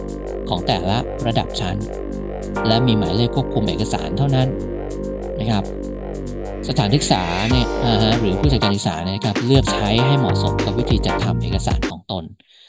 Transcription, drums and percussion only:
0.09 shaker
0.27 shaker
0.57 shaker
0.69 shaker
0.88 shaker
1.19 shaker
1.31 shaker
1.50 shaker
1.81 shaker
1.93 shaker
2.12 shaker
2.42 shaker
2.55 shaker
2.74 shaker
3.05 shaker
3.17 shaker
3.35 shaker
3.67 shaker
3.78 shaker
3.98 shaker
4.29 shaker
4.40 shaker
4.60 shaker
4.91 shaker
5.03 shaker
5.22 shaker
5.52 shaker
5.65 shaker
5.83 shaker
6.14 shaker
6.27 shaker
6.45 shaker
6.77 shaker
6.89 shaker
7.07 shaker
7.39 shaker
7.51 kick, closed hi-hat, crash, shaker
7.69 shaker
8.00 closed hi-hat, shaker
8.13 snare, closed hi-hat, shaker
8.32 shaker
8.44 kick
8.62 closed hi-hat, shaker
8.74 closed hi-hat, shaker
8.93 shaker
9.24 snare, closed hi-hat, shaker
9.36 snare, closed hi-hat, shaker
9.42 closed hi-hat
9.46 closed hi-hat
9.54 kick, closed hi-hat, shaker
9.57 closed hi-hat
9.63 closed hi-hat
9.67 snare
9.85 closed hi-hat, shaker
9.97 closed hi-hat, shaker
10.17 shaker
10.47 closed hi-hat, shaker
10.60 snare, closed hi-hat, shaker
10.79 shaker
10.91 kick
11.09 snare, closed hi-hat, shaker
11.21 closed hi-hat, shaker
11.41 shaker
11.52 kick
11.70 kick, closed hi-hat, shaker
11.83 snare, closed hi-hat, shaker

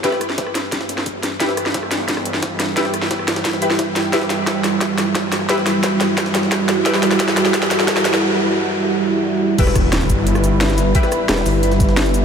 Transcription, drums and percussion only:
0.04 kick, snare, closed hi-hat
0.12 cross-stick, snare
0.21 cross-stick, closed hi-hat
0.29 snare
0.38 kick, snare, closed hi-hat
0.47 cross-stick
0.55 snare, closed hi-hat
0.72 kick, snare, closed hi-hat
0.81 snare
0.89 snare, closed hi-hat
0.98 snare
1.06 kick, closed hi-hat
1.23 snare, closed hi-hat
1.40 kick, snare, closed hi-hat
1.49 snare
1.57 cross-stick, closed hi-hat
1.66 snare
1.74 kick, snare, closed hi-hat
1.83 cross-stick
1.91 snare, closed hi-hat
2.08 kick, snare, closed hi-hat
2.17 cross-stick
2.25 closed hi-hat
2.34 snare
2.43 kick, snare, closed hi-hat
2.60 snare, closed hi-hat
2.77 kick, snare, closed hi-hat
2.85 cross-stick, snare
2.94 cross-stick, closed hi-hat
3.02 snare
3.11 kick, snare, closed hi-hat
3.19 cross-stick
3.28 snare, closed hi-hat
3.36 snare, closed hi-hat
3.45 kick, snare, closed hi-hat
3.53 snare
3.62 snare, closed hi-hat
3.70 snare
3.79 kick, snare, closed hi-hat
3.96 snare, closed hi-hat
4.13 kick, snare, closed hi-hat
4.22 snare
4.30 snare, closed hi-hat
4.47 kick, snare, closed hi-hat
4.64 snare, closed hi-hat
4.81 kick, snare, closed hi-hat
4.98 snare, closed hi-hat
5.15 kick, snare, closed hi-hat
5.32 snare, closed hi-hat
5.49 kick, snare, closed hi-hat
5.58 snare
5.66 snare, closed hi-hat
5.83 kick, snare, closed hi-hat
6.01 snare, closed hi-hat
6.18 kick, snare, closed hi-hat
6.26 snare
6.35 snare, closed hi-hat
6.43 snare
6.52 kick, snare, closed hi-hat
6.69 snare, closed hi-hat
6.86 kick, snare, closed hi-hat
6.94 snare
7.03 snare, closed hi-hat
7.11 snare
7.20 kick, snare, closed hi-hat
7.28 snare
7.37 snare, closed hi-hat
7.45 snare
7.54 kick, snare, closed hi-hat
7.62 snare
7.71 snare, closed hi-hat
7.79 snare
7.88 kick, snare, closed hi-hat
7.97 snare
8.05 snare, closed hi-hat
8.14 snare
9.58 kick, closed hi-hat, crash
9.67 cross-stick, snare, shaker
9.75 kick, cross-stick, closed hi-hat, shaker
9.93 snare, closed hi-hat
10.01 cross-stick, shaker
10.10 kick, closed hi-hat, shaker
10.27 closed hi-hat
10.35 cross-stick, shaker
10.44 closed hi-hat, shaker
10.61 snare, closed hi-hat
10.69 snare, shaker
10.78 snare, closed hi-hat, shaker
10.95 kick, closed hi-hat
11.03 cross-stick, snare, shaker
11.12 cross-stick, closed hi-hat, shaker
11.29 snare, closed hi-hat
11.37 cross-stick, shaker
11.46 snare, closed hi-hat, open hi-hat, shaker
11.63 closed hi-hat
11.72 snare, shaker
11.80 kick, snare, closed hi-hat, shaker
11.89 snare
11.97 snare, closed hi-hat
12.06 shaker
12.14 closed hi-hat, shaker

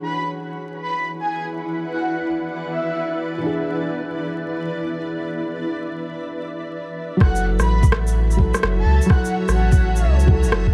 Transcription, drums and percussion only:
7.20 kick, cross-stick
7.36 shaker
7.60 cross-stick, shaker
7.83 kick, shaker
7.92 cross-stick
8.07 shaker
8.31 shaker
8.39 kick
8.54 cross-stick, shaker
8.63 cross-stick
9.02 shaker
9.10 kick, cross-stick
9.25 shaker
9.49 cross-stick, shaker
9.72 kick, shaker
9.96 shaker
10.20 shaker
10.28 kick
10.44 shaker
10.52 cross-stick
10.67 kick

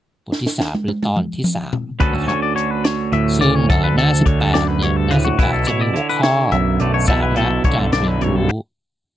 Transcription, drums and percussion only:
0.32 snare
0.46 snare
0.60 snare
0.74 high tom
0.88 high tom
1.03 high tom
1.16 mid tom
1.44 mid tom
1.73 floor tom
2.00 kick, closed hi-hat
2.29 closed hi-hat
2.57 closed hi-hat
2.85 snare, closed hi-hat
3.13 closed hi-hat
3.42 closed hi-hat
3.70 kick, closed hi-hat
3.98 closed hi-hat
4.26 kick, closed hi-hat
4.55 snare, closed hi-hat
4.82 closed hi-hat
5.11 closed hi-hat
5.39 kick, closed hi-hat
5.68 closed hi-hat
5.96 closed hi-hat
6.23 snare, closed hi-hat
6.52 closed hi-hat
6.80 closed hi-hat
7.08 kick, closed hi-hat
7.36 closed hi-hat
7.64 kick, closed hi-hat
7.92 snare, closed hi-hat
8.21 closed hi-hat

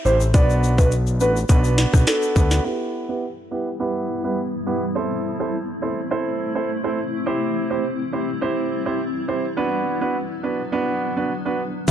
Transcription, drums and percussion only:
0.06 shaker
0.21 shaker
0.34 kick, closed hi-hat, shaker
0.50 shaker
0.64 shaker
0.78 kick, shaker
0.92 closed hi-hat, shaker
1.07 shaker
1.20 shaker
1.37 shaker
1.49 kick, closed hi-hat, shaker
1.64 shaker
1.78 snare, shaker
1.94 kick, cross-stick, shaker
2.07 finger snap, snare, closed hi-hat, shaker
2.22 shaker
2.36 kick, shaker
2.51 snare, shaker

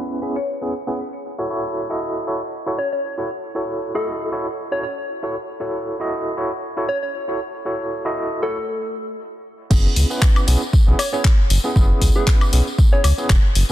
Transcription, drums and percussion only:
9.71 kick, tambourine, crash
9.96 open hi-hat, tambourine
10.11 tambourine
10.22 kick, clap, tambourine
10.36 tambourine, high woodblock
10.48 open hi-hat, tambourine
10.62 tambourine
10.73 kick, tambourine
10.99 open hi-hat, tambourine, high woodblock
11.14 tambourine
11.25 kick, clap, tambourine
11.50 open hi-hat, tambourine
11.64 tambourine
11.76 kick, tambourine
12.02 kick, open hi-hat, tambourine
12.15 tambourine
12.27 kick, clap, tambourine
12.41 tambourine, high woodblock
12.53 open hi-hat, tambourine
12.67 tambourine
12.78 kick, tambourine
13.04 open hi-hat, tambourine, high woodblock
13.18 tambourine
13.30 kick, clap, tambourine
13.55 open hi-hat, tambourine

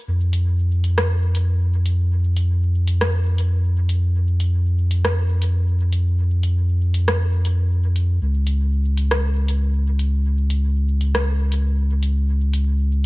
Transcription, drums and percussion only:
0.33 closed hi-hat
0.84 closed hi-hat
0.98 cross-stick
1.35 closed hi-hat
1.86 closed hi-hat
2.36 closed hi-hat
2.87 closed hi-hat
3.01 cross-stick
3.38 closed hi-hat
3.89 closed hi-hat
4.40 closed hi-hat
4.91 closed hi-hat
5.05 cross-stick
5.42 closed hi-hat
5.92 closed hi-hat
6.43 closed hi-hat
6.94 closed hi-hat
7.08 cross-stick
7.45 closed hi-hat
7.96 closed hi-hat
8.47 closed hi-hat
8.97 closed hi-hat
9.11 cross-stick
9.48 closed hi-hat
9.99 closed hi-hat
10.50 closed hi-hat
11.01 closed hi-hat
11.15 cross-stick
11.52 closed hi-hat
12.03 closed hi-hat
12.53 closed hi-hat

